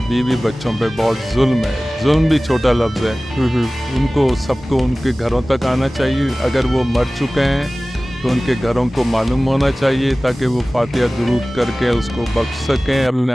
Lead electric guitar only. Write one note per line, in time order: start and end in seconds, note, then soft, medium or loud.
0.00 0.30 B5 loud
0.66 0.81 F4 medium
0.83 1.00 G4 medium
1.00 1.15 A4 medium
1.15 2.43 D5 medium
2.49 2.64 C5 medium
2.65 2.96 A4 medium
2.97 3.29 F4 medium
3.30 4.59 D4 medium
5.96 6.12 D5 medium
6.14 6.77 A4 medium
6.78 7.27 F4 medium
7.28 8.57 F4 medium
11.27 11.43 D5 medium
11.43 12.07 A4 medium
12.10 12.58 F4 loud
12.59 13.08 F#4 medium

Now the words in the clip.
बीवी बच्चों पे बहुत जुल्म है। जुल्म भी छोटा लफ्ज़ है। उनको सबको उनके घरों तक आना चाहिए। अगर वो मर चुके हैं तो उनके घरों को मालूम होना चाहिए ताकि वो फातिहा दुरूद करके उसको बख्श सकें अपने